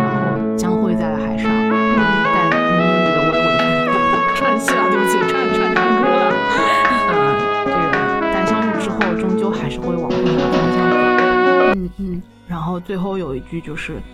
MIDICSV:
0, 0, Header, 1, 5, 480
1, 0, Start_track
1, 0, Key_signature, 4, "major"
1, 0, Tempo, 542005
1, 1746, Time_signature, 4, 2, 24, 8
1, 10393, End_track
2, 0, Start_track
2, 0, Title_t, "Mandolin"
2, 0, Program_c, 0, 25
2, 9663, Note_on_c, 0, 75, 68
2, 9789, Note_off_c, 0, 75, 0
2, 9902, Note_on_c, 0, 73, 65
2, 10028, Note_off_c, 0, 73, 0
2, 10272, Note_on_c, 0, 75, 71
2, 10376, Note_off_c, 0, 75, 0
2, 10393, End_track
3, 0, Start_track
3, 0, Title_t, "Trumpet"
3, 0, Program_c, 1, 56
3, 0, Note_on_c, 1, 66, 74
3, 307, Note_off_c, 1, 66, 0
3, 1276, Note_on_c, 1, 69, 80
3, 1513, Note_on_c, 1, 73, 86
3, 1526, Note_off_c, 1, 69, 0
3, 1751, Note_on_c, 1, 71, 95
3, 1765, Note_off_c, 1, 73, 0
3, 1993, Note_on_c, 1, 73, 90
3, 2006, Note_off_c, 1, 71, 0
3, 2230, Note_on_c, 1, 75, 81
3, 2243, Note_off_c, 1, 73, 0
3, 2477, Note_on_c, 1, 76, 98
3, 2490, Note_off_c, 1, 75, 0
3, 2941, Note_off_c, 1, 76, 0
3, 2946, Note_on_c, 1, 76, 105
3, 3428, Note_on_c, 1, 73, 95
3, 3441, Note_off_c, 1, 76, 0
3, 3900, Note_off_c, 1, 73, 0
3, 3906, Note_on_c, 1, 73, 80
3, 4013, Note_off_c, 1, 73, 0
3, 4144, Note_on_c, 1, 73, 77
3, 4384, Note_on_c, 1, 71, 88
3, 4398, Note_off_c, 1, 73, 0
3, 4616, Note_on_c, 1, 69, 90
3, 4629, Note_off_c, 1, 71, 0
3, 5094, Note_off_c, 1, 69, 0
3, 5099, Note_on_c, 1, 66, 81
3, 5340, Note_on_c, 1, 68, 86
3, 5353, Note_off_c, 1, 66, 0
3, 5582, Note_on_c, 1, 71, 90
3, 5595, Note_off_c, 1, 68, 0
3, 5824, Note_on_c, 1, 73, 94
3, 5837, Note_off_c, 1, 71, 0
3, 6302, Note_on_c, 1, 68, 87
3, 6316, Note_off_c, 1, 73, 0
3, 6777, Note_off_c, 1, 68, 0
3, 6782, Note_on_c, 1, 68, 75
3, 7023, Note_on_c, 1, 66, 76
3, 7036, Note_off_c, 1, 68, 0
3, 7263, Note_off_c, 1, 66, 0
3, 7268, Note_on_c, 1, 64, 76
3, 7950, Note_off_c, 1, 64, 0
3, 9189, Note_on_c, 1, 66, 87
3, 10393, Note_off_c, 1, 66, 0
3, 10393, End_track
4, 0, Start_track
4, 0, Title_t, "Steel-string acoustic guitar"
4, 0, Program_c, 2, 25
4, 0, Note_on_c, 2, 45, 68
4, 0, Note_on_c, 2, 61, 53
4, 0, Note_on_c, 2, 69, 61
4, 74, Note_on_c, 2, 64, 49
4, 317, Note_on_c, 2, 57, 54
4, 545, Note_off_c, 2, 69, 0
4, 556, Note_on_c, 2, 69, 53
4, 780, Note_off_c, 2, 45, 0
4, 790, Note_on_c, 2, 45, 69
4, 1035, Note_off_c, 2, 61, 0
4, 1039, Note_on_c, 2, 61, 49
4, 1269, Note_off_c, 2, 57, 0
4, 1280, Note_on_c, 2, 57, 57
4, 1511, Note_off_c, 2, 64, 0
4, 1515, Note_on_c, 2, 64, 50
4, 1750, Note_off_c, 2, 69, 0
4, 1752, Note_off_c, 2, 57, 0
4, 1755, Note_on_c, 2, 52, 72
4, 1760, Note_on_c, 2, 68, 64
4, 1801, Note_off_c, 2, 45, 0
4, 1805, Note_off_c, 2, 61, 0
4, 1986, Note_off_c, 2, 64, 0
4, 1990, Note_on_c, 2, 64, 54
4, 2224, Note_on_c, 2, 59, 57
4, 2453, Note_off_c, 2, 68, 0
4, 2463, Note_on_c, 2, 68, 53
4, 2695, Note_off_c, 2, 52, 0
4, 2706, Note_on_c, 2, 52, 70
4, 2935, Note_off_c, 2, 59, 0
4, 2946, Note_on_c, 2, 59, 50
4, 3170, Note_off_c, 2, 59, 0
4, 3180, Note_on_c, 2, 59, 62
4, 3413, Note_off_c, 2, 64, 0
4, 3423, Note_on_c, 2, 64, 54
4, 3662, Note_on_c, 2, 42, 72
4, 3664, Note_off_c, 2, 68, 0
4, 3669, Note_on_c, 2, 69, 60
4, 3715, Note_off_c, 2, 59, 0
4, 3717, Note_off_c, 2, 64, 0
4, 3718, Note_off_c, 2, 52, 0
4, 3902, Note_on_c, 2, 61, 56
4, 4145, Note_on_c, 2, 54, 59
4, 4369, Note_off_c, 2, 69, 0
4, 4380, Note_on_c, 2, 69, 57
4, 4609, Note_off_c, 2, 42, 0
4, 4619, Note_on_c, 2, 42, 72
4, 4860, Note_on_c, 2, 57, 50
4, 5088, Note_off_c, 2, 54, 0
4, 5098, Note_on_c, 2, 54, 59
4, 5333, Note_off_c, 2, 61, 0
4, 5336, Note_on_c, 2, 61, 52
4, 5574, Note_off_c, 2, 42, 0
4, 5577, Note_on_c, 2, 44, 77
4, 5581, Note_off_c, 2, 69, 0
4, 5584, Note_on_c, 2, 68, 64
4, 5634, Note_off_c, 2, 54, 0
4, 5635, Note_off_c, 2, 57, 0
4, 5821, Note_off_c, 2, 61, 0
4, 5825, Note_on_c, 2, 64, 53
4, 6062, Note_on_c, 2, 56, 65
4, 6292, Note_off_c, 2, 68, 0
4, 6303, Note_on_c, 2, 68, 54
4, 6536, Note_off_c, 2, 44, 0
4, 6547, Note_on_c, 2, 44, 71
4, 6783, Note_on_c, 2, 61, 50
4, 7003, Note_off_c, 2, 56, 0
4, 7014, Note_on_c, 2, 56, 62
4, 7254, Note_off_c, 2, 64, 0
4, 7264, Note_on_c, 2, 64, 51
4, 7498, Note_off_c, 2, 44, 0
4, 7502, Note_on_c, 2, 45, 72
4, 7503, Note_off_c, 2, 68, 0
4, 7506, Note_on_c, 2, 69, 66
4, 7551, Note_off_c, 2, 56, 0
4, 7556, Note_off_c, 2, 61, 0
4, 7557, Note_off_c, 2, 64, 0
4, 7743, Note_on_c, 2, 64, 54
4, 7986, Note_on_c, 2, 57, 59
4, 8211, Note_off_c, 2, 69, 0
4, 8222, Note_on_c, 2, 69, 55
4, 8462, Note_off_c, 2, 45, 0
4, 8462, Note_on_c, 2, 47, 70
4, 8515, Note_off_c, 2, 69, 0
4, 8516, Note_off_c, 2, 64, 0
4, 8517, Note_off_c, 2, 57, 0
4, 8709, Note_on_c, 2, 59, 49
4, 8940, Note_on_c, 2, 54, 61
4, 9182, Note_on_c, 2, 61, 53
4, 9319, Note_off_c, 2, 61, 0
4, 9319, Note_on_c, 2, 63, 42
4, 9411, Note_off_c, 2, 47, 0
4, 9422, Note_on_c, 2, 47, 78
4, 9478, Note_off_c, 2, 63, 0
4, 9665, Note_on_c, 2, 63, 53
4, 9896, Note_off_c, 2, 54, 0
4, 9900, Note_on_c, 2, 54, 61
4, 10141, Note_off_c, 2, 59, 0
4, 10145, Note_on_c, 2, 61, 51
4, 10370, Note_off_c, 2, 47, 0
4, 10393, Note_off_c, 2, 54, 0
4, 10393, Note_off_c, 2, 61, 0
4, 10393, Note_off_c, 2, 63, 0
4, 10393, End_track
5, 0, Start_track
5, 0, Title_t, "Drums"
5, 1747, Note_on_c, 9, 36, 90
5, 1748, Note_on_c, 9, 82, 64
5, 1835, Note_off_c, 9, 36, 0
5, 1836, Note_off_c, 9, 82, 0
5, 1877, Note_on_c, 9, 82, 46
5, 1965, Note_off_c, 9, 82, 0
5, 1986, Note_on_c, 9, 36, 81
5, 1989, Note_on_c, 9, 82, 44
5, 2075, Note_off_c, 9, 36, 0
5, 2078, Note_off_c, 9, 82, 0
5, 2120, Note_on_c, 9, 82, 45
5, 2208, Note_off_c, 9, 82, 0
5, 2228, Note_on_c, 9, 26, 92
5, 2228, Note_on_c, 9, 82, 58
5, 2316, Note_off_c, 9, 82, 0
5, 2317, Note_off_c, 9, 26, 0
5, 2358, Note_on_c, 9, 82, 47
5, 2447, Note_off_c, 9, 82, 0
5, 2598, Note_on_c, 9, 82, 39
5, 2686, Note_off_c, 9, 82, 0
5, 2703, Note_on_c, 9, 82, 69
5, 2704, Note_on_c, 9, 36, 79
5, 2792, Note_off_c, 9, 82, 0
5, 2793, Note_off_c, 9, 36, 0
5, 2840, Note_on_c, 9, 82, 47
5, 2928, Note_off_c, 9, 82, 0
5, 2941, Note_on_c, 9, 36, 71
5, 3029, Note_off_c, 9, 36, 0
5, 3076, Note_on_c, 9, 82, 37
5, 3165, Note_off_c, 9, 82, 0
5, 3181, Note_on_c, 9, 26, 85
5, 3181, Note_on_c, 9, 82, 60
5, 3269, Note_off_c, 9, 26, 0
5, 3270, Note_off_c, 9, 82, 0
5, 3314, Note_on_c, 9, 82, 47
5, 3403, Note_off_c, 9, 82, 0
5, 3553, Note_on_c, 9, 82, 40
5, 3641, Note_off_c, 9, 82, 0
5, 3663, Note_on_c, 9, 82, 62
5, 3664, Note_on_c, 9, 36, 97
5, 3751, Note_off_c, 9, 82, 0
5, 3752, Note_off_c, 9, 36, 0
5, 3792, Note_on_c, 9, 82, 48
5, 3794, Note_on_c, 9, 26, 30
5, 3881, Note_off_c, 9, 82, 0
5, 3882, Note_off_c, 9, 26, 0
5, 3903, Note_on_c, 9, 36, 76
5, 3991, Note_off_c, 9, 36, 0
5, 4036, Note_on_c, 9, 82, 40
5, 4124, Note_off_c, 9, 82, 0
5, 4145, Note_on_c, 9, 26, 94
5, 4145, Note_on_c, 9, 82, 62
5, 4234, Note_off_c, 9, 26, 0
5, 4234, Note_off_c, 9, 82, 0
5, 4277, Note_on_c, 9, 82, 44
5, 4365, Note_off_c, 9, 82, 0
5, 4516, Note_on_c, 9, 82, 41
5, 4605, Note_off_c, 9, 82, 0
5, 4623, Note_on_c, 9, 82, 71
5, 4624, Note_on_c, 9, 36, 80
5, 4711, Note_off_c, 9, 82, 0
5, 4713, Note_off_c, 9, 36, 0
5, 4758, Note_on_c, 9, 82, 47
5, 4846, Note_off_c, 9, 82, 0
5, 4860, Note_on_c, 9, 36, 74
5, 4862, Note_on_c, 9, 82, 39
5, 4949, Note_off_c, 9, 36, 0
5, 4950, Note_off_c, 9, 82, 0
5, 4998, Note_on_c, 9, 82, 38
5, 5087, Note_off_c, 9, 82, 0
5, 5103, Note_on_c, 9, 26, 87
5, 5103, Note_on_c, 9, 82, 61
5, 5191, Note_off_c, 9, 26, 0
5, 5191, Note_off_c, 9, 82, 0
5, 5235, Note_on_c, 9, 82, 48
5, 5324, Note_off_c, 9, 82, 0
5, 5341, Note_on_c, 9, 36, 73
5, 5429, Note_off_c, 9, 36, 0
5, 5468, Note_on_c, 9, 82, 44
5, 5557, Note_off_c, 9, 82, 0
5, 5579, Note_on_c, 9, 82, 61
5, 5583, Note_on_c, 9, 36, 103
5, 5667, Note_off_c, 9, 82, 0
5, 5671, Note_off_c, 9, 36, 0
5, 5710, Note_on_c, 9, 82, 50
5, 5799, Note_off_c, 9, 82, 0
5, 5823, Note_on_c, 9, 36, 80
5, 5825, Note_on_c, 9, 82, 43
5, 5911, Note_off_c, 9, 36, 0
5, 5914, Note_off_c, 9, 82, 0
5, 5959, Note_on_c, 9, 82, 44
5, 6047, Note_off_c, 9, 82, 0
5, 6065, Note_on_c, 9, 26, 97
5, 6065, Note_on_c, 9, 82, 61
5, 6153, Note_off_c, 9, 26, 0
5, 6153, Note_off_c, 9, 82, 0
5, 6196, Note_on_c, 9, 82, 46
5, 6284, Note_off_c, 9, 82, 0
5, 6311, Note_on_c, 9, 82, 49
5, 6400, Note_off_c, 9, 82, 0
5, 6437, Note_on_c, 9, 82, 41
5, 6526, Note_off_c, 9, 82, 0
5, 6544, Note_on_c, 9, 36, 77
5, 6544, Note_on_c, 9, 82, 65
5, 6632, Note_off_c, 9, 36, 0
5, 6632, Note_off_c, 9, 82, 0
5, 6675, Note_on_c, 9, 82, 46
5, 6764, Note_off_c, 9, 82, 0
5, 6780, Note_on_c, 9, 36, 75
5, 6785, Note_on_c, 9, 82, 43
5, 6869, Note_off_c, 9, 36, 0
5, 6874, Note_off_c, 9, 82, 0
5, 6922, Note_on_c, 9, 82, 39
5, 7011, Note_off_c, 9, 82, 0
5, 7025, Note_on_c, 9, 26, 90
5, 7025, Note_on_c, 9, 82, 59
5, 7114, Note_off_c, 9, 26, 0
5, 7114, Note_off_c, 9, 82, 0
5, 7159, Note_on_c, 9, 82, 44
5, 7247, Note_off_c, 9, 82, 0
5, 7394, Note_on_c, 9, 82, 41
5, 7483, Note_off_c, 9, 82, 0
5, 7503, Note_on_c, 9, 36, 96
5, 7504, Note_on_c, 9, 82, 63
5, 7591, Note_off_c, 9, 36, 0
5, 7592, Note_off_c, 9, 82, 0
5, 7634, Note_on_c, 9, 82, 50
5, 7635, Note_on_c, 9, 26, 31
5, 7722, Note_off_c, 9, 82, 0
5, 7724, Note_off_c, 9, 26, 0
5, 7741, Note_on_c, 9, 36, 78
5, 7743, Note_on_c, 9, 82, 48
5, 7829, Note_off_c, 9, 36, 0
5, 7831, Note_off_c, 9, 82, 0
5, 7873, Note_on_c, 9, 82, 44
5, 7961, Note_off_c, 9, 82, 0
5, 7980, Note_on_c, 9, 82, 63
5, 7981, Note_on_c, 9, 26, 91
5, 8069, Note_off_c, 9, 26, 0
5, 8069, Note_off_c, 9, 82, 0
5, 8112, Note_on_c, 9, 82, 46
5, 8201, Note_off_c, 9, 82, 0
5, 8227, Note_on_c, 9, 82, 49
5, 8316, Note_off_c, 9, 82, 0
5, 8351, Note_on_c, 9, 82, 40
5, 8440, Note_off_c, 9, 82, 0
5, 8459, Note_on_c, 9, 82, 65
5, 8460, Note_on_c, 9, 36, 83
5, 8547, Note_off_c, 9, 82, 0
5, 8549, Note_off_c, 9, 36, 0
5, 8594, Note_on_c, 9, 82, 46
5, 8683, Note_off_c, 9, 82, 0
5, 8697, Note_on_c, 9, 36, 74
5, 8702, Note_on_c, 9, 82, 43
5, 8786, Note_off_c, 9, 36, 0
5, 8791, Note_off_c, 9, 82, 0
5, 8834, Note_on_c, 9, 82, 35
5, 8923, Note_off_c, 9, 82, 0
5, 8939, Note_on_c, 9, 38, 44
5, 9028, Note_off_c, 9, 38, 0
5, 9073, Note_on_c, 9, 38, 53
5, 9162, Note_off_c, 9, 38, 0
5, 9184, Note_on_c, 9, 38, 70
5, 9273, Note_off_c, 9, 38, 0
5, 9313, Note_on_c, 9, 38, 77
5, 9402, Note_off_c, 9, 38, 0
5, 9421, Note_on_c, 9, 36, 99
5, 9422, Note_on_c, 9, 49, 78
5, 9510, Note_off_c, 9, 36, 0
5, 9510, Note_off_c, 9, 49, 0
5, 9554, Note_on_c, 9, 26, 31
5, 9643, Note_off_c, 9, 26, 0
5, 9661, Note_on_c, 9, 36, 80
5, 9662, Note_on_c, 9, 82, 47
5, 9749, Note_off_c, 9, 36, 0
5, 9751, Note_off_c, 9, 82, 0
5, 9904, Note_on_c, 9, 82, 60
5, 9905, Note_on_c, 9, 26, 90
5, 9993, Note_off_c, 9, 26, 0
5, 9993, Note_off_c, 9, 82, 0
5, 10149, Note_on_c, 9, 82, 50
5, 10238, Note_off_c, 9, 82, 0
5, 10393, End_track
0, 0, End_of_file